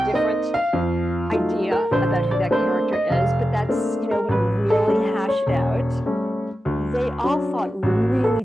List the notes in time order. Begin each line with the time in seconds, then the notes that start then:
Already playing: G5
0.13 A#3 C4 D#4 D#5
0.54 F5
0.73 F2
1.32 F#3 A3 D#4 F4
1.72 A#4
1.91 A#1 D3 C5
2.31 D5
2.51 A3 A#3 C4 D4 C5
2.93 D#5
3.10 F1 F5
3.69 A3 A#3 C4 D4
4.11 A#4
4.28 A1 B4
4.70 A4
4.87 G3 A3 C#4
5.28 C#5
5.46 E1
6.05 G3 A3 C#4
6.65 D2
7.24 F#3 C#4 D4
7.83 A1 F#4
8.24 A4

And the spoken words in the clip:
different idea about who that character is, but that's, you know, we really hash it out they all thought really